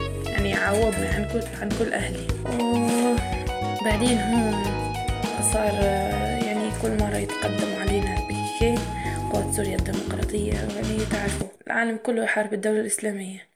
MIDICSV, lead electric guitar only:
0, 0, Header, 1, 2, 480
1, 0, Start_track
1, 0, Key_signature, 5, "minor"
1, 0, Tempo, 588235
1, 1871, Time_signature, 4, 2, 24, 8
1, 9327, End_track
2, 0, Start_track
2, 0, Title_t, "Lead electric guitar"
2, 0, Program_c, 0, 29
2, 214, Note_on_c, 0, 76, 70
2, 1610, Note_off_c, 0, 76, 0
2, 2125, Note_on_c, 0, 82, 87
2, 2241, Note_off_c, 0, 82, 0
2, 2246, Note_on_c, 0, 80, 79
2, 2357, Note_off_c, 0, 80, 0
2, 2367, Note_on_c, 0, 80, 91
2, 2606, Note_off_c, 0, 80, 0
2, 2609, Note_on_c, 0, 78, 83
2, 2723, Note_off_c, 0, 78, 0
2, 2726, Note_on_c, 0, 80, 85
2, 2767, Note_off_c, 0, 80, 0
2, 2849, Note_on_c, 0, 78, 76
2, 3086, Note_off_c, 0, 78, 0
2, 3095, Note_on_c, 0, 82, 87
2, 3206, Note_off_c, 0, 82, 0
2, 3212, Note_on_c, 0, 80, 80
2, 3335, Note_off_c, 0, 80, 0
2, 3335, Note_on_c, 0, 78, 85
2, 3533, Note_off_c, 0, 78, 0
2, 3535, Note_on_c, 0, 82, 62
2, 3557, Note_off_c, 0, 82, 0
2, 3574, Note_on_c, 0, 80, 86
2, 3674, Note_off_c, 0, 80, 0
2, 3694, Note_on_c, 0, 82, 88
2, 3794, Note_off_c, 0, 82, 0
2, 3809, Note_on_c, 0, 80, 84
2, 4041, Note_off_c, 0, 80, 0
2, 4044, Note_on_c, 0, 78, 76
2, 4148, Note_off_c, 0, 78, 0
2, 4158, Note_on_c, 0, 78, 73
2, 4277, Note_off_c, 0, 78, 0
2, 4283, Note_on_c, 0, 80, 93
2, 4754, Note_off_c, 0, 80, 0
2, 4758, Note_on_c, 0, 78, 62
2, 5440, Note_off_c, 0, 78, 0
2, 5952, Note_on_c, 0, 71, 84
2, 6073, Note_off_c, 0, 71, 0
2, 6079, Note_on_c, 0, 75, 96
2, 6439, Note_on_c, 0, 80, 88
2, 6444, Note_off_c, 0, 75, 0
2, 9040, Note_off_c, 0, 80, 0
2, 9327, End_track
0, 0, End_of_file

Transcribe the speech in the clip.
يعني عوضني عن كل عن كل أهلي. وبعدين هون صار يعني كل مرة يتقدموا علينا البيكي قوات سوريا الديمقراطية. يعني تعرفوا العالم كله يحارب الدولة الإسلامية.